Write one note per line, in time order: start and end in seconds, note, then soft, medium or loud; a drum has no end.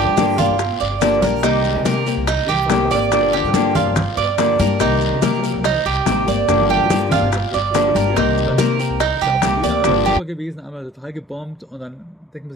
0.00 0.15 D3 medium
0.00 0.16 F3 medium
0.00 0.16 A#3 medium
0.00 0.17 D4 medium
0.00 0.17 G4 medium
0.00 0.37 G4 medium
0.06 0.46 G2 loud
0.17 0.37 D3 medium
0.17 0.37 F3 medium
0.17 0.37 A#3 medium
0.17 0.37 D4 medium
0.17 0.36 G4 medium
0.17 high bongo medium
0.17 high conga medium
0.17 short guiro medium
0.17 maracas medium
0.37 0.58 A#3 soft
0.37 0.58 D4 soft
0.37 0.79 F4 medium
0.37 0.58 G4 medium
0.37 high bongo soft
0.37 high conga soft
0.37 low conga medium
0.37 short guiro medium
0.37 maracas soft
0.48 0.69 G1 medium
0.58 muted nylon-string guitar stroke medium
0.58 high bongo medium
0.58 high conga soft
0.58 long guiro medium
0.58 maracas medium
0.80 1.20 G1 medium
0.80 1.21 D5 medium
0.80 high bongo soft
0.80 high conga soft
0.80 maracas soft
1.01 1.21 D3 medium
1.01 1.21 F3 medium
1.01 1.22 A#3 medium
1.01 1.22 D4 medium
1.01 1.21 G4 medium
1.01 high bongo medium
1.01 low bongo medium
1.01 high conga soft
1.01 short guiro medium
1.01 maracas medium
1.22 1.43 A#1 medium
1.22 1.42 A#3 soft
1.22 1.43 D4 soft
1.22 1.42 G4 medium
1.22 1.43 A#4 medium
1.22 high conga medium
1.22 short guiro medium
1.22 maracas soft
1.42 1.73 C2 loud
1.42 1.83 C3 medium
1.42 1.84 D#3 medium
1.42 1.84 A#3 medium
1.42 1.84 C4 medium
1.42 1.84 D#4 medium
1.42 1.85 G4 medium
1.42 high bongo medium
1.42 high conga soft
1.42 long guiro medium
1.42 maracas medium
1.64 high bongo soft
1.64 high conga soft
1.64 maracas soft
1.75 2.15 C3 loud
1.84 2.05 C3 medium
1.84 2.05 D#3 medium
1.84 2.06 A#3 medium
1.84 2.06 C4 medium
1.84 2.05 G4 medium
1.84 2.26 A#4 medium
1.84 high bongo medium
1.84 high conga loud
1.84 short guiro medium
1.84 maracas medium
2.06 2.27 A#3 soft
2.06 2.27 C4 soft
2.06 2.27 G4 soft
2.06 high bongo soft
2.06 short guiro medium
2.06 maracas soft
2.17 2.37 C2 medium
2.27 2.48 D#4 medium
2.27 muted nylon-string guitar stroke medium
2.27 high bongo medium
2.27 high conga soft
2.27 long guiro medium
2.27 maracas medium
2.48 2.89 C2 medium
2.48 2.89 G4 medium
2.48 high bongo soft
2.48 high conga soft
2.48 maracas soft
2.69 2.90 C3 medium
2.69 2.90 D#3 medium
2.69 2.90 A#3 medium
2.69 2.90 C4 medium
2.69 2.90 G4 medium
2.69 high bongo medium
2.69 low bongo medium
2.69 high conga medium
2.69 short guiro medium
2.69 maracas medium
2.91 3.12 G#1 medium
2.91 3.11 A#3 medium
2.91 3.12 C4 soft
2.91 3.11 G4 medium
2.91 3.32 D5 medium
2.91 short guiro medium
2.91 maracas soft
3.12 3.42 G1 loud
3.12 3.53 D3 medium
3.12 3.53 F3 medium
3.12 3.53 A#3 medium
3.12 3.54 D4 medium
3.12 3.54 G4 medium
3.12 high bongo medium
3.12 high conga soft
3.12 long guiro medium
3.12 maracas medium
3.33 3.74 G4 medium
3.33 high bongo soft
3.33 high conga soft
3.33 maracas soft
3.43 3.83 G2 loud
3.54 3.74 D3 medium
3.54 3.74 F3 medium
3.54 3.75 A#3 medium
3.54 3.74 D4 medium
3.54 3.74 G4 medium
3.54 high bongo medium
3.54 high conga loud
3.54 short guiro medium
3.54 maracas medium
3.75 3.95 A#3 soft
3.75 3.95 D4 soft
3.75 4.16 F4 medium
3.75 3.95 G4 soft
3.75 high bongo soft
3.75 high conga soft
3.75 low conga medium
3.75 short guiro medium
3.75 maracas soft
3.86 4.06 G1 loud
3.96 muted nylon-string guitar stroke medium
3.96 high bongo medium
3.96 high conga soft
3.96 low conga medium
3.96 long guiro medium
3.96 maracas medium
4.17 4.57 G1 medium
4.17 4.58 D5 medium
4.17 high bongo soft
4.17 high conga soft
4.17 maracas soft
4.37 4.58 D3 medium
4.37 4.58 F3 medium
4.37 4.58 A#3 medium
4.37 4.58 D4 medium
4.37 4.57 G4 medium
4.37 high bongo medium
4.37 low bongo medium
4.37 high conga soft
4.37 short guiro medium
4.37 maracas medium
4.58 4.81 G2 medium
4.58 4.79 A#3 soft
4.58 4.80 D4 medium
4.58 4.79 G4 soft
4.58 4.80 A#4 medium
4.58 high conga medium
4.58 short guiro medium
4.58 maracas soft
4.79 5.10 C2 medium
4.79 5.20 C3 medium
4.79 5.21 D#3 medium
4.79 5.21 A#3 medium
4.79 5.21 C4 medium
4.79 5.21 D#4 medium
4.79 5.22 G4 medium
4.79 high bongo medium
4.79 high conga soft
4.79 long guiro medium
4.79 maracas medium
5.01 high bongo soft
5.01 high conga soft
5.01 maracas soft
5.12 5.52 C3 medium
5.21 5.42 C3 medium
5.21 5.42 D#3 medium
5.21 5.42 A#3 medium
5.21 5.42 C4 medium
5.21 5.41 G4 medium
5.21 5.63 A#4 medium
5.21 high bongo medium
5.21 high conga loud
5.21 short guiro medium
5.21 maracas medium
5.42 5.63 A#3 soft
5.42 5.63 C4 soft
5.42 5.63 G4 soft
5.42 high bongo soft
5.42 short guiro medium
5.42 maracas soft
5.54 5.74 C2 medium
5.64 5.85 D#4 medium
5.64 muted nylon-string guitar stroke medium
5.64 high bongo medium
5.64 high conga soft
5.64 long guiro medium
5.64 maracas medium
5.85 6.05 C2 medium
5.85 6.26 G4 medium
5.85 high bongo soft
5.85 high conga soft
5.85 maracas soft
6.06 6.25 A1 medium
6.06 6.26 C3 medium
6.06 6.26 D#3 medium
6.06 6.27 A#3 medium
6.06 6.26 C4 medium
6.06 6.25 G4 medium
6.06 high bongo medium
6.06 low bongo medium
6.06 high conga medium
6.06 short guiro medium
6.06 maracas medium
6.27 6.48 G1 medium
6.27 6.47 A#3 soft
6.27 6.48 C4 soft
6.27 6.47 G4 medium
6.27 6.68 D5 medium
6.27 high conga medium
6.27 short guiro medium
6.27 maracas soft
6.48 6.78 G1 loud
6.48 6.88 D3 medium
6.48 6.88 F3 medium
6.48 6.89 A#3 medium
6.48 6.89 D4 medium
6.48 6.89 G4 medium
6.48 high bongo medium
6.48 high conga soft
6.48 long guiro medium
6.48 maracas medium
6.70 7.10 G4 medium
6.70 high bongo soft
6.70 high conga soft
6.70 maracas soft
6.80 7.20 G2 medium
6.89 7.10 D3 medium
6.89 7.10 F3 medium
6.89 7.10 A#3 medium
6.89 7.10 D4 medium
6.89 7.09 G4 medium
6.89 high bongo medium
6.89 high conga loud
6.89 short guiro medium
6.89 maracas medium
7.11 7.31 A#3 soft
7.11 7.31 D4 soft
7.11 7.52 F4 medium
7.11 7.31 G4 medium
7.11 high bongo soft
7.11 high conga soft
7.11 low conga medium
7.11 short guiro medium
7.11 maracas soft
7.22 7.42 G1 medium
7.31 muted nylon-string guitar stroke medium
7.31 high bongo medium
7.31 high conga soft
7.31 long guiro medium
7.31 maracas medium
7.53 7.93 G1 medium
7.53 7.94 D5 medium
7.53 high bongo soft
7.53 high conga soft
7.53 maracas soft
7.74 7.94 D3 medium
7.74 7.95 F3 medium
7.74 7.95 A#3 medium
7.74 7.95 D4 medium
7.74 7.94 G4 medium
7.74 high bongo medium
7.74 low bongo medium
7.74 high conga soft
7.74 short guiro medium
7.74 maracas medium
7.95 8.18 G1 medium
7.95 8.16 A#3 soft
7.95 8.16 D4 soft
7.95 8.15 G4 medium
7.95 8.16 A#4 medium
7.95 high conga medium
7.95 short guiro medium
7.95 maracas soft
8.16 8.46 C2 loud
8.16 8.56 C3 medium
8.16 8.57 D#3 medium
8.16 8.57 A#3 medium
8.16 8.57 C4 medium
8.16 8.57 D#4 medium
8.16 8.58 G4 medium
8.16 high bongo medium
8.16 high conga soft
8.16 long guiro medium
8.16 maracas medium
8.37 high bongo soft
8.37 high conga soft
8.37 maracas soft
8.48 8.88 C3 loud
8.57 8.78 C3 medium
8.57 8.78 D#3 medium
8.57 8.79 A#3 medium
8.57 8.79 C4 medium
8.57 8.78 G4 medium
8.57 8.99 A#4 medium
8.57 high bongo medium
8.57 high conga medium
8.57 short guiro medium
8.57 maracas medium
8.79 9.00 A#3 soft
8.79 9.00 C4 soft
8.79 8.99 G4 soft
8.79 high bongo soft
8.79 short guiro medium
8.79 maracas soft
8.90 9.10 C2 medium
9.00 9.21 D#4 medium
9.00 muted nylon-string guitar stroke medium
9.00 high bongo medium
9.00 high conga soft
9.00 long guiro medium
9.00 maracas medium
9.21 9.61 C2 medium
9.21 9.62 G4 medium
9.21 high bongo soft
9.21 high conga soft
9.21 maracas soft
9.42 9.62 C3 medium
9.42 9.63 D#3 medium
9.42 9.63 A#3 medium
9.42 9.62 C4 medium
9.42 9.61 G4 medium
9.42 high bongo medium
9.42 low bongo medium
9.42 high conga medium
9.42 short guiro medium
9.42 maracas medium
9.63 9.86 D2 medium
9.63 9.83 A#3 soft
9.63 9.84 C4 medium
9.63 9.83 G4 medium
9.63 10.04 D5 medium
9.63 short guiro medium
9.63 maracas soft
9.84 10.14 G1 loud
9.84 10.20 D3 medium
9.84 10.20 F3 medium
9.84 10.20 A#3 medium
9.84 10.20 D4 medium
9.84 10.20 G4 medium
9.84 high bongo medium
9.84 high conga soft
9.84 long guiro medium
9.84 maracas medium
10.05 10.20 G4 medium
10.05 high bongo soft
10.05 high conga soft
10.05 maracas soft
10.16 10.20 G2 medium